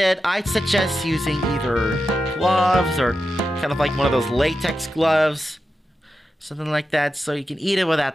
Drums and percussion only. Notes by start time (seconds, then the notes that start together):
0.46 bombo low, long guiro
0.63 high conga
0.78 bombo rim, high conga, short guiro
0.96 short guiro
1.11 high conga, long guiro
1.27 bombo rim
1.43 bombo low, bombo rim, high conga, short guiro
1.60 short guiro
1.76 bombo low, long guiro
1.92 high conga, low conga
2.08 bombo rim, high conga, short guiro
2.26 short guiro
2.42 high conga, long guiro
2.58 bombo rim
2.73 bombo low, bombo rim, high conga, low conga, short guiro
2.91 short guiro
3.06 bombo low, long guiro
3.22 high conga
3.39 bombo rim, high conga, short guiro
3.55 short guiro
3.71 high conga, long guiro
3.89 bombo rim
4.04 bombo low, bombo rim, high conga, short guiro
4.20 short guiro
4.36 bombo low, long guiro
4.52 high conga
4.68 bombo rim, high conga, short guiro
4.85 short guiro
5.01 high conga, long guiro
5.33 bombo low, bombo rim, high conga, low conga, short guiro
5.49 short guiro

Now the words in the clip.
it, I'd suggest using either gloves or kind of like one of those latex gloves, something like that, so you can eat it without